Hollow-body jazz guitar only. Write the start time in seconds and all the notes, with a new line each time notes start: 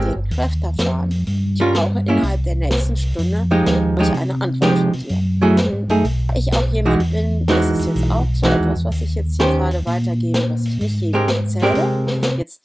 Already playing: G#3 C4 G4 A#4
1.60 G3 C#4 F4 A#4
2.08 A#3 C#4 E4
3.51 F3 G#3 D#4 G4
3.99 F3 G#3 D#4 G4
4.62 F3 G#3 D#4 G4
5.42 F#3 A3 E4 G#4
5.90 A3 D#4 G#4
6.85 E3 G#3 D#4 F#4
7.49 E3 G#3 D#4 F#4
8.44 E3 G#3 D#4 F#4
9.40 D#3 C#4 G4 C5
11.13 G#3 C4 G4 A#4
11.62 G#3 C4 G4 A#4